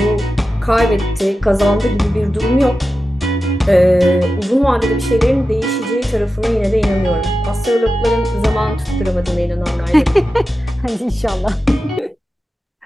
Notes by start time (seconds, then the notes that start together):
0.00 A#1 D#4 F#4 B4
0.18 D#4 F#4 B4, closed hi-hat
0.38 G#1, kick, cross-stick, closed hi-hat
0.78 G#1 D#4 F#4 B4, closed hi-hat
0.99 D#4 F#4 B4, closed hi-hat
1.20 closed hi-hat
1.41 F#1
1.59 G#1 D#4 F#4 B4, closed hi-hat
1.80 D#4 F#4 B4, closed hi-hat
2.00 D#2, kick, cross-stick, closed hi-hat
2.40 B1 D#4 F#4 B4, closed hi-hat
2.60 D#4 F#4 B4, closed hi-hat
2.80 C#2, closed hi-hat
3.21 F2 C#4 F4 B4, closed hi-hat
3.41 C#4 F4 B4, closed hi-hat
3.60 D#2, kick, cross-stick, closed hi-hat
4.01 F2 C#4 F4 B4, closed hi-hat
4.21 C#4 F4 B4, closed hi-hat
4.42 closed hi-hat
4.63 C#2
4.82 B1 C#4 F4 B4, closed hi-hat
5.01 C#4 F4 B4, closed hi-hat
5.21 C#2, kick, cross-stick, closed hi-hat
5.62 C#4 F4 B4, closed hi-hat
5.82 C#4 F4 B4, closed hi-hat
6.02 G#1, closed hi-hat
6.43 A#1, cross-stick, closed hi-hat
6.64 closed hi-hat
6.83 G#1 F#4, kick, cross-stick, closed hi-hat
7.05 G#4
7.23 G#1 G#4, closed hi-hat
7.44 closed hi-hat
7.64 F#4, closed hi-hat
7.86 F#1 G#4
8.05 A#1 A#4, closed hi-hat
8.25 closed hi-hat
8.44 C#2 F#4, kick, cross-stick, closed hi-hat
8.68 D#4
8.85 F#1 C#4, closed hi-hat
9.05 closed hi-hat
9.26 G#1, closed hi-hat
9.66 B1, cross-stick, closed hi-hat
9.87 closed hi-hat
10.06 A#1, kick, cross-stick, closed hi-hat
10.46 B1, closed hi-hat
10.67 closed hi-hat
10.88 closed hi-hat
11.10 G#1
11.28 F#1, closed hi-hat
11.48 closed hi-hat
11.68 D#4, kick, cross-stick, closed hi-hat
11.89 F#4